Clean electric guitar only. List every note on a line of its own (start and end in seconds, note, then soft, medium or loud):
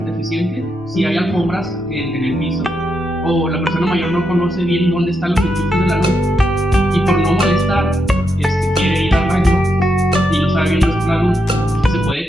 2.66 3.29 G4 medium
3.67 3.86 B4 medium
3.87 3.92 A4 medium
4.02 5.04 B4 medium
5.37 5.71 B4 medium
5.72 6.40 A4 medium
6.40 6.73 G4 medium
6.74 7.09 G4 medium
7.08 7.43 F#4 medium
7.43 7.91 D5 medium
8.10 8.19 C#5 loud
8.45 9.12 A4 medium
9.12 9.45 G4 medium
9.47 9.81 G4 medium
9.82 10.12 F#4 medium
10.15 10.63 D5 medium
10.83 11.85 G4 medium
11.85 12.13 B4 medium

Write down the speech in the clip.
deficiente, si hay alfombras en el piso, o la persona mayor no conoce bien dónde están los enchufes de la luz, y por no molestar, este, quiere ir al baño y no sabe bien nuestra luz, se puede